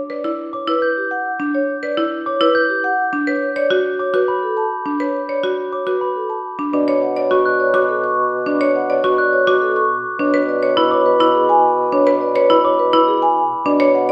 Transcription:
0.10 B4 D5
0.24 E4
0.53 C#5 D6
0.67 E4 B4
0.82 G6
0.97 G4
1.11 F#5
1.40 D4
1.55 C#5
1.83 B4 D5
1.97 E4
2.26 C#5 D6
2.41 E4 B4
2.55 G6
2.69 G4
2.84 F#5
3.13 D4
3.27 B4 C#5
3.56 C#5 D5
3.70 F#4
3.99 C#5 D6
4.14 F#4 B4
4.28 B5
4.43 A4
4.57 A5
4.86 D4
5.00 B4 C#5
5.29 C#5 D5
5.43 F#4
5.72 C#5 D6
5.87 F#4 B4
6.01 B5
6.16 A4
6.30 A5
6.59 D4
6.73 B2 D4 D5
6.88 C#5
7.02 F#5
7.16 C#5 D5
7.31 F#4 C#6
7.46 D5 F#6
7.60 C#5
7.74 F#4 D6
7.89 A4
8.04 C#6
8.46 D4 D5
8.61 C#5
8.75 F#5
8.90 C#5 D5
9.04 F#4 C#6
9.18 D5 F#6
9.33 C#5
9.47 F#4 D6
9.62 A4
9.76 C#6
10.19 B2 D4 C#5
10.34 B4
10.49 D5
10.63 B4 C#5
10.77 E4 B5
10.91 C#5 D6
11.06 B4
11.20 E4 B5
11.35 G#4
11.49 G#5
11.92 D4 C#5
12.07 B4
12.21 D5
12.35 B4 C#5
12.50 E4 B5
12.65 C#5 D6
12.79 B4
12.93 E4 B5
13.08 G#4
13.22 G#5
13.65 B2 D4 D5
13.80 C#5
13.95 F#5

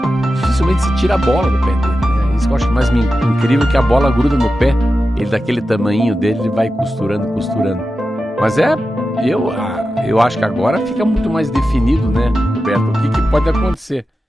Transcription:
Already playing: C4 C5 E5 G5
0.03 C3 G3 C6
0.23 E6
0.43 C2 C3 E6
0.62 E3 C6
0.83 G3 D6
1.03 C4
1.12 E6
1.23 C5 E6
1.43 C2 C4 D6
1.63 G3 C6
1.83 E6
2.02 A#1 D3 A#3 A#4 D5 F5 D6
2.22 F3
2.42 A#3
2.61 A#1 D4 D6
2.81 D5 F6
3.01 D4
3.11 E6
3.21 A#2 A#3 D6
3.41 F6
3.61 A#1 D3 F6
3.81 F3 C6
4.01 A#3 D6
4.21 D4
4.30 E6
4.40 D5 A#5
4.60 A#1 D4
4.80 A#3
5.20 A2 C3 A3 A4 C5 E5
5.40 E3
5.60 A3
5.80 B3 C5
5.99 C4 E5
6.19 B3
6.29 D5
6.39 A3 C5
6.59 E5
6.79 C3 E5
6.99 E3 C5
7.18 A3 D5
7.39 B3
7.49 E5
7.58 C4 E5
7.78 D5
7.98 A3 C5
8.18 D5
8.38 C3 C5
8.58 E3
8.78 A3
8.97 B3 C5
9.17 C4 E5
9.38 B3
9.47 D5
9.57 A3 C5
9.77 E5
9.97 C3 E5
10.17 E3 C5
10.36 A3 D5
10.56 B3
10.67 E5
10.76 C4 B4
10.96 B3
11.16 A3
11.55 A1 C3 A3 E4 A4 C6
11.76 E3
11.95 A2 A3
12.05 A1
12.15 A1 B3 C6
12.35 C4 E6
12.45 A2
12.55 B3
12.65 D6
12.75 A2 A3 C6
12.95 E6
13.14 A1 C3 E6
13.35 E3 C6
13.54 A3 D6

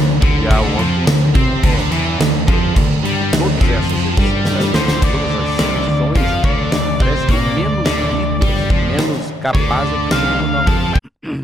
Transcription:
Already playing: D2 D3
0.22 D2 D3, kick, crash
0.50 D2 D3, kick, crash
0.79 F2 F3, crash
1.07 D2 D3, snare, crash
1.35 C3 C4, kick, crash
1.63 D2 D3, kick, crash
1.78 snare
1.91 E2 E3, crash
2.19 D2 D3, snare, crash
2.48 F2 F3, kick, crash
2.76 D2 D3, kick, crash
3.04 G2 G3, crash
3.33 D2 D3, snare, crash
3.61 F2 F3, kick, crash
3.89 crash
4.17 G2 G3, kick, crash
4.45 snare
4.60 snare
4.74 D2 D3 C5, snare
4.88 snare
5.02 D2 D3 D5, kick, crash
5.58 C2 C3, snare, open hi-hat
5.88 D2 D3
6.15 F2 F3 F5, kick, open hi-hat
6.44 D2 D3 D5, kick
6.72 D2 D3, snare, open hi-hat
7.00 C3 C4 C5, kick
7.29 A#2 A#3 D5, kick, open hi-hat
7.57 D2 D3
7.84 D2 D3, snare, open hi-hat
8.13 D2 D3
8.41 G2 G3, kick, open hi-hat
8.70 F2 F3, kick
8.99 snare, open hi-hat
9.13 snare
9.53 D2 D3 D5, kick, open hi-hat
10.11 C2 C3 F5, snare, open hi-hat
10.39 D2 D3 F5
10.66 F2 F3 A5, kick, open hi-hat
10.93 D2 D3 A5, kick

